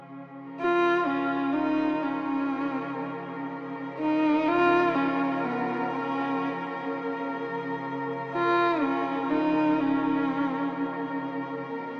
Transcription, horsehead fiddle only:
0.60 1.08 F4 loud
1.06 1.54 C#4 medium
1.53 2.04 D#4 medium
2.03 3.49 C#4 medium
3.99 4.49 D#4 medium
4.48 4.97 F4 loud
4.95 5.46 C#4 medium
5.45 5.92 B3 medium
5.93 6.85 C#4 medium
8.34 8.83 F4 medium
8.82 9.31 C#4 medium
9.30 9.82 D#4 medium
9.81 11.25 C#4 medium

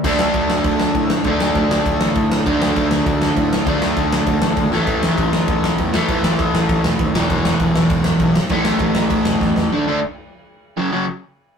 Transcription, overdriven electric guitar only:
0.04 1.24 D3 loud
0.04 1.26 A3 loud
0.04 1.27 D4 loud
1.25 2.45 D3 medium
1.25 2.47 A3 loud
1.25 2.48 D4 loud
2.46 3.65 D3 loud
2.46 3.67 A3 loud
2.46 3.67 D4 loud
3.66 4.71 D3 loud
3.66 4.73 A3 loud
3.66 4.72 D4 loud
4.72 5.92 A2 medium
4.72 5.94 E3 loud
4.72 5.93 A3 loud
5.93 7.13 A2 loud
5.93 7.16 E3 loud
5.93 7.15 A3 loud
7.14 8.34 E2 loud
7.14 8.35 B2 loud
7.14 8.35 E3 loud
8.50 9.70 A2 medium
8.50 9.71 E3 loud
8.50 9.72 A3 loud
9.72 9.84 D3 medium
9.72 9.84 A3 loud
9.72 9.84 D4 loud
9.87 9.99 D3 medium
9.87 9.99 A3 medium
9.87 9.99 D4 loud
10.77 10.89 F#2 medium
10.77 10.89 C#3 medium
10.77 10.90 F#3 medium
10.92 11.04 F#2 medium
10.92 11.05 C#3 medium
10.92 11.05 F#3 medium

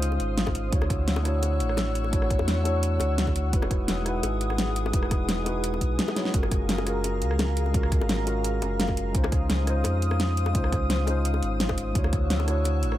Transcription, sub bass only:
0.00 0.19 C#2 medium
0.20 0.54 G#1 medium
0.55 0.71 G#1 medium
0.72 1.61 D2 loud
1.60 2.38 A1 loud
2.39 2.99 E2 loud
3.00 3.55 D2 medium
3.53 3.87 E1 medium
3.88 4.22 E1 loud
4.23 4.92 G#1 loud
4.93 5.80 E1 loud
5.81 5.99 B1 medium
6.34 7.23 F#1 loud
7.22 7.99 C#2 loud
8.01 8.61 G#1 loud
8.62 9.16 F#1 medium
9.15 9.48 C#2 medium
9.50 9.83 C#2 loud
9.85 10.54 F2 loud
10.55 11.41 C#2 loud
11.43 11.76 G#1 medium
11.78 11.94 G#1 medium
11.95 12.85 D2 loud
12.83 12.98 A1 loud

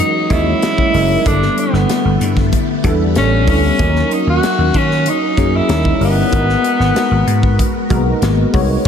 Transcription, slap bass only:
0.30 0.52 D#2 medium
0.94 1.15 F#1 medium
1.26 1.47 G1 medium
1.73 1.84 G1 medium
2.05 2.16 G1 medium
2.21 2.53 G2 medium
2.84 3.17 E2 medium
3.16 3.48 A1 medium
3.48 3.69 D2 medium
3.79 4.01 D#2 loud
4.27 4.38 D#2 medium
4.58 4.69 D#2 loud
4.74 5.07 D#3 medium
5.37 5.59 F#2 loud
5.69 5.91 D#2 loud
6.00 6.22 G1 medium
6.32 6.54 G#1 loud
6.79 6.90 G#1 medium
7.11 7.22 G#1 loud
7.27 7.59 G#2 loud
7.90 8.12 B1 medium
8.22 8.43 G#1 loud
8.54 8.75 C2 medium

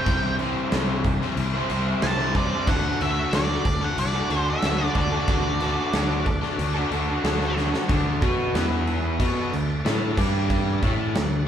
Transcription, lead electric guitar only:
0.00 0.35 G5 medium
2.03 2.33 A5 loud
2.37 2.69 D5 medium
2.69 3.02 F#5 loud
3.02 3.34 E5 medium
3.35 3.84 D5 loud
3.84 3.98 F#5 medium
3.99 4.49 D5 medium
4.50 4.94 E5 loud
4.99 7.55 D5 medium

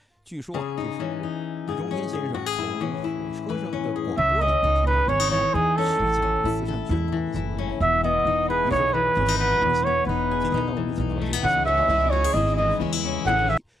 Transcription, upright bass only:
4.17 4.53 C#2 medium
4.63 4.99 C#2 medium
5.08 5.44 G#1 medium
5.54 5.90 E2 medium
5.99 6.35 A1 medium
6.44 6.80 A1 medium
6.89 7.25 E2 medium
7.34 7.70 F#1 medium
7.80 8.16 E1 medium
8.25 8.61 E1 medium
8.71 9.07 B1 medium
9.17 9.53 G#1 medium
9.61 9.98 E1 medium
10.06 10.43 E1 medium
10.52 10.88 B1 medium
10.98 11.34 B1 medium
11.43 11.79 C#2 medium
11.88 12.25 C#2 medium
12.34 12.70 G#1 medium
12.80 13.16 E2 medium
13.25 13.58 A1 medium

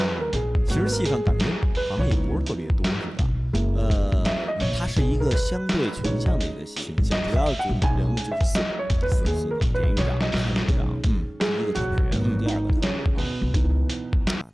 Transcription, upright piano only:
0.00 0.65 D#3 medium
0.00 0.65 G#3 soft
0.00 0.65 C#4 medium
0.00 0.21 B4 medium
0.20 0.34 A#4 medium
0.34 0.67 G#4 medium
0.68 2.07 F#3 medium
0.68 2.08 A#3 medium
0.68 2.08 B3 medium
0.68 0.87 F#4 medium
0.86 0.91 B4 medium
0.92 1.05 A#4 medium
1.05 1.78 G#4 loud
1.77 1.99 B4 medium
1.99 2.32 C#5 medium
2.10 3.14 E3 medium
2.10 3.14 B3 medium
2.10 3.15 D#4 medium
3.53 4.05 G#3 medium
3.53 4.05 A#3 medium
3.53 4.05 E4 medium
4.26 4.49 E5 loud
4.48 4.62 D#5 medium
4.61 4.98 C#5 medium
4.98 5.21 G#4 medium
5.20 5.34 A#4 medium
5.34 6.07 B4 medium
6.03 7.80 G#3 medium
6.03 7.81 C#4 soft
6.03 7.81 D#4 medium
6.03 6.28 C#5 medium
6.28 6.60 D#5 medium
7.12 7.36 D#5 loud
7.36 7.60 E5 medium
7.59 7.65 F#5 loud
7.82 8.33 G#3 medium
7.82 8.34 C#4 medium
7.82 8.34 D#4 medium
7.82 8.28 G#5 loud
8.32 8.56 E5 medium
8.55 8.79 D#5 loud
8.79 9.01 C#5 loud
9.03 9.27 B4 medium
9.26 9.51 G#4 medium
9.51 9.56 A#4 medium
9.74 9.98 B4 medium
9.98 10.22 C#5 loud
10.22 10.66 D#5 medium
10.68 12.07 D#3 medium
10.68 11.40 G#3 soft
10.68 12.08 C#4 medium
11.40 11.74 G#3 medium
11.40 11.77 G#4 loud
11.75 12.09 F#3 medium
11.75 12.43 F#4 loud
12.11 12.62 F#3 medium
12.11 12.63 A#3 medium
12.11 12.63 B3 medium
12.46 12.76 D#3 medium
12.46 12.75 D#4 medium
12.76 12.82 D#4 medium
12.82 13.17 C#3 medium
12.82 13.19 C#4 medium
13.17 14.22 B2 medium
13.17 13.53 B3 medium
13.54 14.41 E3 medium
13.54 14.41 B3 soft
13.54 14.41 D#4 medium

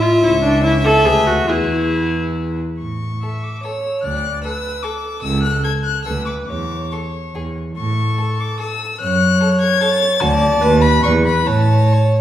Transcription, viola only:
0.02 0.23 F4 loud
0.23 0.31 E4 loud
0.43 0.63 D4 medium
0.64 0.72 E4 loud
0.85 1.07 A4 loud
1.05 1.28 G#4 loud
1.27 1.51 F#4 loud
1.50 2.59 E4 medium
3.23 3.61 E5 medium
3.64 4.06 C#5 medium
4.04 4.43 D5 medium
4.44 4.85 B4 medium
4.84 6.08 A4 medium
6.06 6.50 B4 medium
6.49 7.56 C#5 medium
7.77 8.97 A4 medium
9.01 10.19 C#5 medium
10.21 10.62 D5 loud
10.61 11.02 B4 loud
11.03 11.48 B4 loud
11.46 12.21 C#5 medium

